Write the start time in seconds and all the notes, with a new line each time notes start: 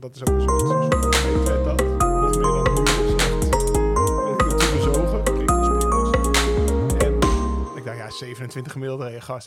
0.27 C2 C3 A#3 D#4 G4, closed hi-hat
0.48 A#4 C6
0.59 D#3, closed hi-hat
0.70 C5
0.92 C2 D#6, cross-stick
1.03 A#4, closed hi-hat
1.14 clap, closed hi-hat
1.25 A#4
1.35 C2
1.46 C5, closed hi-hat
1.79 G4, cross-stick, closed hi-hat
2.00 F1 F3 D#4 F4 G#4 D#6, closed hi-hat
2.22 G#4
2.33 closed hi-hat
2.44 A#4 C6
2.66 F1, cross-stick
2.77 G#4, closed hi-hat
2.87 clap
2.98 G#4
3.09 F1
3.20 A#4, clap, closed hi-hat
3.42 C2, closed hi-hat
3.53 F1 G#4 A#5, cross-stick, closed hi-hat
3.60 closed hi-hat
3.67 closed hi-hat
3.74 G#1 G#3 C4 G#4, closed hi-hat
3.96 G#2 A#4 C6
4.07 G#1, closed hi-hat
4.18 C5
4.40 G#1 D#6, cross-stick
4.50 A#4, closed hi-hat
4.61 clap, closed hi-hat
4.72 G#2 A#4
4.83 G#1
4.94 C5, closed hi-hat
5.26 G4, cross-stick, closed hi-hat
5.48 A#1 A#3 C#4 F4 D#6, closed hi-hat
5.70 G#4
5.81 closed hi-hat
5.92 A#4 C#6
6.14 A#1, cross-stick
6.24 G#4, closed hi-hat
6.35 clap
6.46 G#4
6.57 C#2
6.68 A#4, closed hi-hat
6.79 C#3
6.90 A#1, closed hi-hat
7.00 A#1 G#4, cross-stick, closed hi-hat
7.22 C2 C3 A#3 D#4 G4 C6, kick, snare